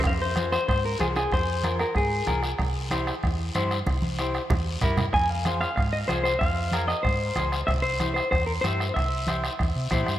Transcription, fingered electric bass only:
\new Staff \with { instrumentName = "Fingered electric bass" } { \clef bass \time 4/4 \key f \minor \tempo 4 = 188 f,2 aes,4 c,4 | f,2 aes,4 c,4 | c,2 e,4 g,4 | c,2 e,4 g,4 |
f,2 aes,4 c,4 | f,2 aes,4 des,4 | c,2 e,4 g,4 | c,2 e,8 c8 bes,8 g,8 | }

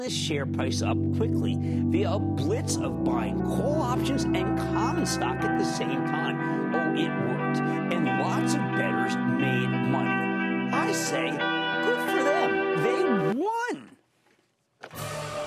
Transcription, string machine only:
\new Staff \with { instrumentName = "String machine" } { \time 4/4 \key g \major \tempo 4 = 90 << { <d b e'>1 | <c fis e'>1 | <g b e'>1~ | <g b e'>1 |
<b' d'' g''>1 | } \\ { g,1 | d,1 | d1 | c1 |
e'1 | } >> }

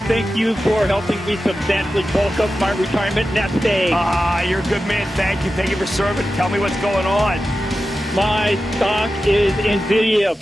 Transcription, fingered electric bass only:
\new Staff \with { instrumentName = "Fingered electric bass" } { \clef bass \time 4/4 \key d \minor \tempo 4 = 118 g,8 r8 d,8 f,4. d,4 | d,8. c,8 r16 a,,8 c,8. c,8 r16 a,,8 | d,8. c,8 r16 a,,8 c,8. c,8 r16 g,,8 | g,,8. f,,8 r16 d,8 f,,8. f,,8 r16 d,8 |
g,,8. f,,8 r16 d,8 f,,8. f,,16 r4 | }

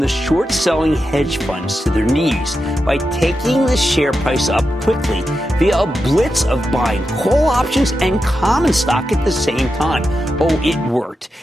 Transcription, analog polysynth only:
\new Staff \with { instrumentName = "Analog polysynth" } { \time 4/4 \key d \dorian \tempo 4 = 132 <b e' g'>1 | <d' f' a'>1~ | <d' f' a'>1 | <c' a' b'>1~ |
<c' a' b'>1 | <d' f' a'>1 | }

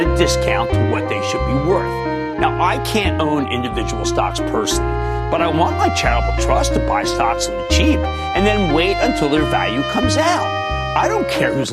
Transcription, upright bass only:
\new Staff \with { instrumentName = "Upright bass" } { \clef bass \time 7/8 \key bes \dorian \tempo 4 = 90 c,4 g,4 c,4. | bes,,4 f,4 bes,,4. | bes,,4 f,4 bes,,4. | aes,,4 ees,4 aes,,4. |
c,4 g,4 c,4. | }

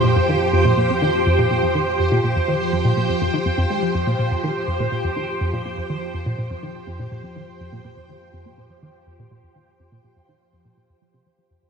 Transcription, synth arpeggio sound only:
\new Staff \with { instrumentName = "Synth arpeggio sound" } { \clef bass \time 4/4 \key c \phrygian \tempo 4 = 123 bes,16 f,16 ees16 r16 f,16 bes,16 bes,16 f,16 ees16 r16 f,16 bes,16 bes,16 f,16 ees16 r16 | f,16 bes,16 bes,16 f,16 ees16 r16 f,16 bes,16 bes,16 f,16 f,16 ees16 f,16 f,16 aes16 f16 | f,16 bes,16 bes,16 f,16 ees16 r16 f,16 bes,16 bes,16 f,16 ees16 r16 f,16 bes,16 bes,16 f,16 | ees16 r16 f,16 bes,16 bes,16 f,16 ees16 r16 f,16 bes,16 bes,16 f,16 ees16 r16 f,16 bes,16 |
bes,16 f,16 ees16 r16 f,16 bes,16 bes,16 f,16 ees16 r16 f,16 bes,16 bes,16 f,16 ees16 r16 | f,16 bes,16 bes,16 f,16 ees16 r16 f,16 bes,16 bes,16 f,16 f16 c16 f16 f16 f,16 f,16 | }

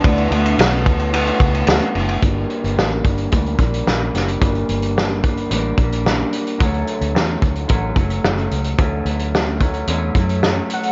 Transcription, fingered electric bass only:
\new Staff \with { instrumentName = "Fingered electric bass" } { \clef bass \time 4/4 \key g \lydian \tempo 4 = 110 d,8 d,8 b,,8 d,4 cis,8 d,16 r16 fis,,8 | g,,8 r16 g,,16 a,,8 g,,8 d,8 bes,,8 bes,,8 fis,,8 | g,,8 g,,4. a,,8 bes,,4 r8 | d,8 r16 d,16 e,8 d,8 a,,8 fis,,8 fis,,8 cis,8 |
d,8 d,4. e,8 fis,4 r8 | }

